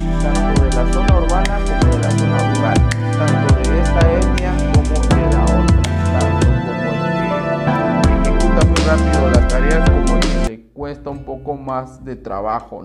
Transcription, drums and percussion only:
0.20 closed hi-hat
0.35 closed hi-hat
0.56 kick, closed hi-hat
0.72 closed hi-hat
0.93 closed hi-hat
1.08 kick
1.29 closed hi-hat
1.45 finger snap, closed hi-hat
1.66 closed hi-hat
1.82 kick, closed hi-hat
1.92 closed hi-hat
2.03 closed hi-hat
2.11 closed hi-hat
2.18 closed hi-hat
2.39 closed hi-hat
2.55 closed hi-hat
2.76 kick, closed hi-hat
2.91 finger snap, closed hi-hat
3.13 closed hi-hat
3.28 closed hi-hat
3.49 kick, closed hi-hat
3.64 closed hi-hat
3.85 closed hi-hat
4.01 kick
4.22 closed hi-hat
4.38 finger snap, closed hi-hat
4.59 closed hi-hat
4.74 kick, closed hi-hat
4.85 closed hi-hat
4.96 closed hi-hat
5.03 closed hi-hat
5.11 kick, closed hi-hat
5.32 closed hi-hat
5.47 closed hi-hat
5.68 kick, closed hi-hat
5.84 finger snap, closed hi-hat
6.06 closed hi-hat
6.21 closed hi-hat
6.42 kick, closed hi-hat
8.04 kick, closed hi-hat
8.25 closed hi-hat
8.40 closed hi-hat
8.61 kick, closed hi-hat
8.77 snare, closed hi-hat
8.98 closed hi-hat
9.13 closed hi-hat
9.34 kick, closed hi-hat
9.50 closed hi-hat
9.71 closed hi-hat
9.86 kick
10.07 closed hi-hat
10.23 snare, closed hi-hat
10.44 closed hi-hat

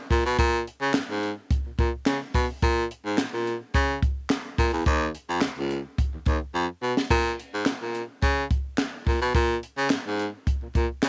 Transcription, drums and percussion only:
0.11 kick, open hi-hat
0.39 kick, closed hi-hat
0.67 closed hi-hat
0.94 snare, clap, closed hi-hat
1.23 closed hi-hat
1.51 kick, closed hi-hat
1.79 kick, closed hi-hat
2.06 snare, clap, closed hi-hat
2.35 kick, open hi-hat
2.62 kick, closed hi-hat
2.91 closed hi-hat
3.18 snare, clap, closed hi-hat
3.47 closed hi-hat
3.74 kick, closed hi-hat
4.03 kick, closed hi-hat
4.30 snare, clap, closed hi-hat
4.58 kick, open hi-hat
4.86 kick, closed hi-hat
5.15 closed hi-hat
5.41 snare, clap, closed hi-hat
5.71 closed hi-hat
5.98 kick, closed hi-hat
6.26 kick, closed hi-hat
6.97 snare
7.10 kick, crash
7.40 closed hi-hat
7.66 snare, clap, closed hi-hat
7.95 closed hi-hat
8.22 kick, closed hi-hat
8.51 kick, closed hi-hat
8.78 snare, clap, closed hi-hat
9.07 kick, open hi-hat
9.35 kick, closed hi-hat
9.63 closed hi-hat
9.90 snare, clap, closed hi-hat
10.19 closed hi-hat
10.47 kick, closed hi-hat
10.75 kick, closed hi-hat
11.03 snare, clap, closed hi-hat

